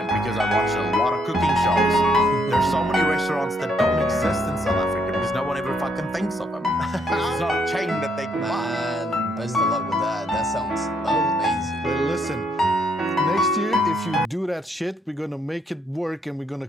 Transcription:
grand piano
0.09 G#1 G#2 G#5
0.40 F#5
0.51 B3 E4 G#4 G#5
0.93 B3 E4 G#4 B5
1.34 F1 F2 G#5
1.42 A#5
1.49 G#5
1.56 A#5
1.64 G#5
1.72 G#3 A#5
1.76 C#4 G#4 G#5
1.94 A#5
2.04 C#6
2.15 G#3 C#4 G#4 B5
2.53 F#1 F#2 A#5
2.94 F#3 C#4 A#4 F#5
3.39 F#3 C#4 A#4
3.59 E5
3.69 C#5
3.79 D#1 D#2 F#3 B3 B4 D#5
4.00 C#5
4.11 D#5
4.22 C#1 C#2 G#3 C#4 B4 E5
4.66 F#1 F#2 F#3 C#4 A#4 C#5
5.13 B1 B2 C#5
5.66 F#3 D#4 B4
6.19 F#3 D#4 B4
6.65 E2 B5
7.07 E3 B3 G#4 G#5
7.50 E3 B3 G#4 F#5
7.89 G#2 E5
8.33 E3 B3 E4
8.73 E3 B3 E4 E5
9.13 A2 E6
9.55 E3 C#4 E4 C#6
9.92 E3 C#4 E4 B5
10.29 C#2 A5
10.69 E3 C#4 E4
11.07 E3 C#4 E4 A5
11.44 E2 G#5
11.84 E3 C#4 G#4
12.23 E3 C#4 G#4
12.59 F#2 A#5
12.99 E3 C#4 F#4
13.17 B5
13.37 E3 C#4 F#4 C#6
13.73 G#2 B5
14.14 D#3 B3 B4 G#5

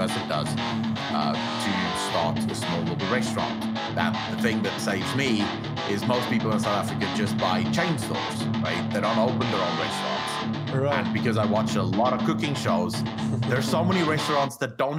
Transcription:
distorted electric guitar
0.08 D2 A2
0.20 D2 A2
0.33 D2 A2
0.46 D2 A2
0.57 D#2 A#2
0.71 D2 A2
0.83 D2 A2
0.96 F#2 C#3
1.09 D2 A2
1.21 D2 A2
1.34 D#2 A#2
1.46 D#2 A#2 D#3
1.72 D2 A2
1.86 G2 D3 G3
2.10 D2 A2
2.22 D2 A2
2.36 D2 A2
2.49 D2 A2
2.62 D#2 A#2
2.75 D2 A2
2.87 D2 A2
3.00 F#2 C#3
3.13 D2 A2
3.26 D2 A2
3.38 D#2 A#2
3.50 D2 A2
3.62 D2 A2
3.76 A2 E3
3.87 D2 A2
4.01 D2 A2
4.14 D2 A2
4.27 D2 A2
4.38 D2 A2
4.52 D2 A2
4.65 D#2 A#2
4.78 D2 A2
4.89 D2 A2
5.01 F#2 C#3
5.13 D2 A2
5.26 D2 A2
5.39 D#2 A#2
5.52 D2 A2
5.64 D2 A2
5.77 A2 E3
5.88 D2 A2
6.02 D2 A2
6.13 D2 A2
6.27 D2 A2
6.40 D2 A2
6.52 D2 A2
6.63 D#2 A#2
6.76 D2 A2
6.88 D2 A2
7.01 F#2 C#3
7.15 D2 A2
7.26 D2 A2
7.39 D#2 A#2
7.51 D2 A2
7.65 D2 A2
7.77 A2 E3
7.90 D2 A2
8.02 D2 A2
8.14 D2 A2
8.28 D2 A2
8.40 D2 A2
8.54 D2 A2
8.65 D#2 A#2
8.78 D2 A2
8.91 D2 A2
9.03 F#2 C#3
9.16 D2 A2
9.28 D2 A2
9.41 D#2 A#2
9.53 D#2 A#2 D#3
9.78 D2 A2
9.89 G2 D3 G3
10.16 D2 A2 D3
10.41 D2 A2
10.54 D2 A2
10.67 D2 A2
10.92 D2 A2
11.05 D2 A2
11.17 D2 A2
11.43 D2 A2
11.56 D2 A2
11.68 D2 A2
11.93 D2 A2
12.05 D2 A2
12.19 D2 A2
12.44 D2 A2
12.55 D2 A2
12.68 D2 A2
12.94 D2 A2
13.06 D2 A2
13.18 D2 A2
13.43 D2 A2
13.56 D2 A2
13.68 D2 A2
13.92 G2 D3 G3
14.05 G2 D3
14.18 D2 A2 D3
14.44 D2 A2

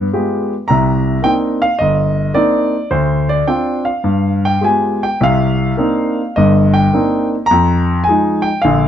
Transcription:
grand piano
0.13 G#3 B3 F4 G4
0.68 C2 C3 A#5
1.22 A#3 C4 D4 D#4 G5
1.62 F5
1.79 G1 D#5
2.34 A#3 C4 D4 D#4 D5
2.91 D2 C5
3.29 D5
3.48 C4 D4 F4 G5
3.85 F5
4.04 G2
4.45 G5
4.61 G#3 B3 F4 G4 G#5
5.03 G5
5.21 C2 C3 F5
5.77 A#3 C4 D4 D#4
6.36 G1 G2 D#5
6.74 G5
6.93 A#3 C4 D4 D#4
7.46 A#5
7.51 F2
8.04 F3 G#5
8.08 G#3 D#4
8.42 G5
8.62 A#1 D3 F5

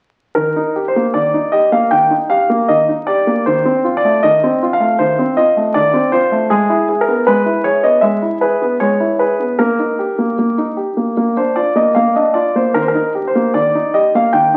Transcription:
grand piano
0.35 D#3 A#4
0.56 D#4
0.76 G4
0.88 C5
0.96 A#3
1.14 D#3 D5
1.34 D#4
1.52 G4 D#5
1.72 A#3 F5
1.91 D#3 G5
2.10 D#4
2.30 G4 F5
2.50 A#3
2.68 D#3 D#5
2.89 D#4
3.07 G4 D5
3.27 A#3
3.46 D#3 C5
3.65 C4
3.84 F4
3.97 D5
4.05 A3
4.23 D#3 D#5
4.44 C4
4.63 F4
4.73 F5
4.80 A3
4.99 D#3 C5
5.19 C4
5.37 F4 D#5
5.57 A3
5.74 D#3 D5
5.94 C4
6.12 F4 C5
6.32 A3
6.50 G#3 G#4
6.70 E4
6.89 G#4
7.01 A#4
7.08 B3
7.27 G#3 B4
7.46 E4
7.64 G#4 C#5
7.83 B3 D#5
8.01 G#3 E5
8.22 E4
8.41 G#4 B4
8.62 B3
8.80 G#3 C#5
9.00 E4
9.19 G#4 B4
9.40 B3
9.59 A#3 A#4
9.79 D#4
9.99 G4
10.18 A#3
10.39 A#3
10.58 D#4
10.77 G4
10.97 A#3
11.17 A#3
11.37 D4 C5
11.56 F4 D5
11.75 A#3 D#5
11.95 A#3 F5
12.15 D4 D#5
12.34 F4 D5
12.55 A#3 C5
12.74 D#3 A#4
12.82 C5
12.88 A#4
12.95 D#4
13.15 G4
13.27 C5
13.35 A#3
13.54 D#3 D5
13.75 D#4
13.94 G4 D#5
14.15 A#3 F5
14.33 D#3 G5

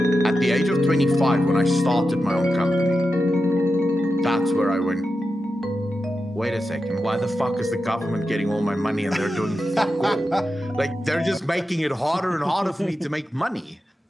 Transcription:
marimba
Already playing: B2 F#3
0.05 B3 G#4
0.13 B3 G#4
0.21 G#4
0.29 G#4
0.35 F#3 G#4
0.45 G#4
0.53 B3 G#4
0.62 G#4
0.72 C#3 C#4 A#4
0.79 C#4 A#4
0.87 C#4 A#4
0.91 B3 C#4 A#4
1.02 C#4 A#4
1.08 F3 C#4 A#4
1.17 C#4 A#4
1.24 C#4 A#4
1.31 B3 C#4 A#4
1.39 C#4 A#4
1.47 F3 C#4 A#4
1.55 C#4 A#4
1.63 C#4 A#4
1.70 B3 C#4 A#4
1.78 C#4 A#4
1.91 C#4 D#4 B4
2.11 B3
2.30 F3 F4 C#5
2.37 F4 C#5
2.44 F4 C#5
2.50 B3 F4 C#5
2.58 F4 C#5
2.65 F4 C#5
2.71 F3 F4 C#5
2.80 F4 C#5
2.86 F4 C#5
2.91 B3 C#5
2.96 F4 C#5
3.04 F4
3.12 F#3 C#4 A#4
3.21 C#4 A#4
3.28 C#4 A#4
3.34 A#3 C#4 A#4
3.44 C#4 A#4
3.50 C#4 A#4
3.57 G#3 C#4 A#4
3.66 C#4 A#4
3.74 C#4 A#4
3.79 A#3 C#4 A#4
3.89 C#4 A#4
3.97 G#3 C#4 A#4
4.04 C#4 A#4
4.11 C#4 A#4
4.18 A#3 C#4 A#4
4.25 C#4 A#4
4.33 C#4 A#4
4.40 B3 C#4 A#4
4.47 C#4 A#4
4.55 C#4 A#4
4.62 A#3 C#4 A#4
4.70 C#4 A#4
4.82 G#3
5.04 A#3
5.22 G#3
5.44 A#3
5.63 G#2 B4
5.92 A#3
6.04 D#5
6.18 G#3
6.45 A#3 C#5
6.70 G#3
6.83 B4
6.90 B4
6.97 F#3 B4
7.05 B4
7.12 B4
7.18 B4
7.22 A#3 B4
7.32 B4
7.40 B4
7.47 B3 B4
7.54 B4
7.62 A#4
7.74 A#3
8.01 E3 G#4
8.09 G#4
8.16 G#4
8.23 C#4 G#4
8.30 G#4
8.37 G#4
8.45 G#4
8.51 B3 G#4
8.59 G#4
8.67 G#4
8.74 C#4 G#4
8.81 G#4
8.88 G#4
8.95 G#4
9.03 F#3 G#4
9.16 F#4
9.31 E3
9.59 C#4 B4
9.66 B4
9.74 B4
9.81 B4
9.85 D#4 B4
9.96 B4
10.04 B4
10.12 C#4 B4
10.19 B4
10.27 B4
10.36 G#2 D#5
10.62 B3
10.75 F#5
10.88 A#3
11.14 B3 E5
11.33 C#5

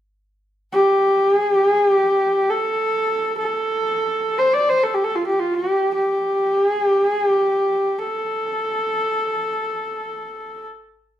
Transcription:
horsehead fiddle
0.73 G4
1.35 G#4
1.51 G4
1.69 G#4
1.86 G4
2.50 A4
3.38 A4
4.38 C5
4.54 D5
4.69 C5
4.83 A4
4.94 G4
5.04 A4
5.16 F4
5.27 G4
5.40 F4
5.54 G4
5.95 G4
6.66 G#4
6.85 G4
7.06 G#4
7.25 G4
7.98 A4

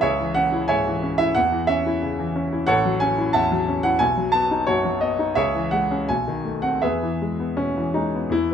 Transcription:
grand piano
0.01 C#2 G#4 C#5 E5
0.20 E3
0.35 C#4 F#5
0.52 E4
0.68 G#2 C#5 E5 G#5
0.86 E3
1.03 C#4
1.18 E4 E5
1.35 E2 F#5
1.52 E3
1.67 C#4 E5
1.86 E4
2.02 C#3
2.19 E3
2.36 C#4
2.53 E4
2.67 A1 A4 C#5 F#5
2.85 F#3
3.00 C#4 G#5
3.18 E4
3.33 E2 E5 F#5 A5
3.52 F#3
3.68 C#4
3.83 E4 F#5
3.99 B1 G#5
4.17 F#3
4.32 B3 A5
4.51 D#4
4.67 F#2 F#4 C#5
4.85 F#3
5.01 B3 D#5
5.19 D#4
5.35 C#2 G#4 C#5 E5
5.55 E3
5.71 G#3 F#5
5.91 C#4
6.09 B1 G#5
6.28 D#3
6.45 A3
6.62 C4 F#5
6.82 E2 G#4 B4 E5
7.03 E3
7.21 G#3
7.40 B3
7.57 B2 C#4
7.77 E3
7.94 G#3 D#4
8.15 B3
8.30 E2 E4

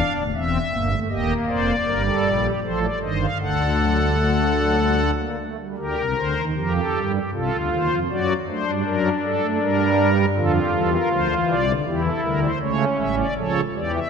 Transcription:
pipe organ
Already playing: D4 F5
0.15 D1 D2
0.34 E1 E2 C4 E5
0.72 G1 G2 A#3
0.91 A3
1.10 D#1 D#2 A#3 G4 D#5
1.48 F1 F2 C5 D5
1.86 G1 G2 G3 A#4
2.05 A4
2.24 A#1 A#2
2.44 G4
2.62 A1 A2 F3 A4 C5
2.82 D5
3.02 G1 G2 D#3 C5 D#5
3.21 F5
3.40 D2 D3 A4 F#5
3.80 F#3
3.99 G3
4.19 A3
4.59 F#3
4.79 G3
4.99 A3
5.19 A#3
5.39 A3
5.58 G3
5.77 D2 D3 G4 A#4
5.97 C2 C3
6.17 D2 D3 C5
6.36 D#2 D#3
6.56 F2 F3 G4 A#4
6.75 A4
6.95 G2 G3
7.14 G4
7.33 C2 C3 F4 A4
7.52 D2 D3
7.71 D#2 D#3 C5
7.90 F2 F3
8.09 F#2 F#3 F#4 D5
8.47 A3 D4 C5
8.66 G2 G3
8.85 F#2 F#3 A#4
9.23 G2 G3 A4
9.42 A3
9.61 G2 G3 A#4
10.36 F2 D3 F3 F4 A4
10.55 G4
10.73 E2 E3 G3 A4
10.92 A#4
11.11 D2 D3 F3 C5
11.30 E3
11.49 C2 C3 D5
11.68 D3
11.86 E2 E3 E4 G4
12.04 A4
12.23 D2 D3 G3 A#4
12.42 C5
12.61 C#2 C#3 A3 C#4 C#5
12.98 A1 A2 G3 E5
13.17 D5
13.37 C#2 C#3 F3 A4 C#5
13.75 E2 E3 G4 D5
13.94 E5

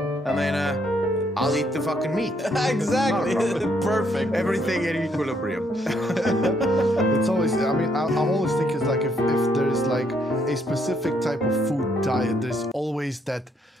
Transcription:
grand piano
Already playing: D3 D5
0.28 G2 E5
0.66 C5
0.84 A#4
1.03 A4
1.40 C3 C4 A4
1.77 D4
1.96 D#4
2.14 F4
2.51 D3 F#4
2.88 A2 D4
3.06 C4
3.25 A#2 A#3
3.63 G2 D4 A#4
3.82 C4
4.01 A#3
4.20 A3
4.38 A#3
4.58 C4
4.76 D4
4.94 D#4
5.14 D4
5.31 C4
5.51 A#3
5.70 A3
5.88 A#2 A#3
6.25 A2 G4
6.43 D4 A4
6.61 G2 C4 A#4
6.79 A#3
6.98 A2 A3 C5
7.36 A#2 A4
7.53 G4
7.72 C3 F4
8.08 D3 F#4
8.44 D3 A#4
8.81 C3 A4
9.18 A#2 A#3 G4
9.74 C4
9.92 D4
10.11 D#4
10.30 C3 F4 A4
10.67 C3 D#4 G4
10.85 A4
11.04 A#2 D4 A#4
11.41 A2 C4 C5
11.78 G2 F4 A4
11.96 G4
12.13 A2 D4 F4
12.50 A#2 F4 D5

